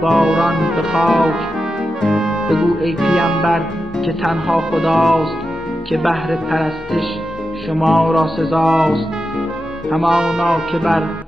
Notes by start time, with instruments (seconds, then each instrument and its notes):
0.09 nylon-string guitar C#3 F3 G#3 F4 G#4, trumpet G#4 C#5
0.59 nylon-string guitar F3 G#3 F4 G#4, trumpet G#4 C5
0.70 trumpet F#4 A#4
0.81 nylon-string guitar F3 G#3 F4 G#4, trumpet F#4 A#4
1.04 nylon-string guitar D#3 G3 A#3 D#4 G4, trumpet D#4 G4
1.17 trumpet G4 A#4
1.26 trumpet F4
1.30 trumpet G#4
1.51 nylon-string guitar G3 A#3 D#4 G4, trumpet D#4 G4
1.77 nylon-string guitar G3 A#3 D#4 G4
1.95 trumpet A#4 C#5
2.01 nylon-string guitar G#2 D#3 G#3 C4 D#4 G#4, trumpet G#4 C5
2.48 nylon-string guitar G#3 C4 D#4 G#4, trumpet D#4 A#4
2.98 nylon-string guitar C#3 F3 G#3 F4 G#4, trumpet G#4 C#5
3.45 nylon-string guitar F3 G#3 F4 G#4
3.70 nylon-string guitar F3 G#3 F4 G#4
3.94 nylon-string guitar C#3 F3 G#3 C#4 F4
4.21 trumpet G#4
4.43 nylon-string guitar F3 G#3 C#4 F4
4.56 trumpet C5
4.69 nylon-string guitar F3 G#3 C#4 F4, trumpet C#5
4.92 nylon-string guitar A#2 F3 A#3 C#4 F4, trumpet G#4
5.41 nylon-string guitar F3 A#3 C#4 F4, trumpet A#4
5.66 nylon-string guitar F3 A#3 C#4 F4
5.90 nylon-string guitar D#3 A#3 D#4 F#4
5.95 trumpet F#4
5.99 trumpet F4
6.09 trumpet F#4
6.40 nylon-string guitar D#3 A#3 D#4 F#4, trumpet A#4
6.89 nylon-string guitar G#2 D#3 G#3 C4 D#4 G#4, trumpet C5
7.15 trumpet C5
7.37 nylon-string guitar G#3 C4 D#4 G#4
7.61 nylon-string guitar G#3 C4 D#4 G#4
7.86 nylon-string guitar A2 E3 A3 C#4 E4 A4
8.13 trumpet C#5
8.36 nylon-string guitar A3 C#4 E4 A4
8.51 trumpet D#5
8.65 trumpet E5
8.85 nylon-string guitar A#2 G#3 C#4 F4 A#4
9.12 trumpet G#4
9.33 nylon-string guitar G#3 C#4 F4 A#4
9.48 trumpet C5
9.61 trumpet C#5
9.83 nylon-string guitar D#3 D#4 F#4 A#4
10.09 trumpet A#4
10.32 nylon-string guitar D#3 D#4 F#4 A#4
10.44 trumpet C5
10.56 nylon-string guitar D#3 D#4 F#4 A#4, trumpet A#4
10.81 nylon-string guitar G#2 D#3 G#3 C4 D#4 G#4, trumpet G#4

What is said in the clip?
باران به خاک. بگو ای پیامبر که تنها خداست که بهر پرستش شما را سزاست. همانا که بر